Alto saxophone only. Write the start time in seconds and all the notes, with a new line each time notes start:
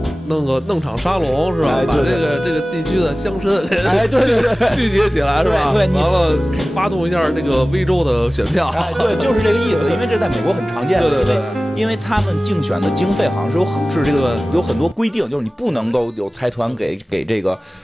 1.06 G#4
1.98 B4
4.79 G#4
5.73 B4
8.95 B4
9.21 A4
9.44 A#4
9.66 G#4
9.87 F#4
10.14 F4
10.36 E4
10.60 F4
10.81 F#4
11.08 G#4
11.32 G4
11.54 C4
12.24 G#4
12.86 G4
13.17 G4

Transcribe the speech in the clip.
弄个弄场沙龙是吧？把哎对对这个这个地区的乡绅哎，对对对。聚集起来是吧？对完了发动一下这个威州的选票。哎，对，就是这个意思，因为这在美国很常见的， 对对对因为因为他们竞选的经费好像是有是这个有很多规定，就是你不能够有财团给给这个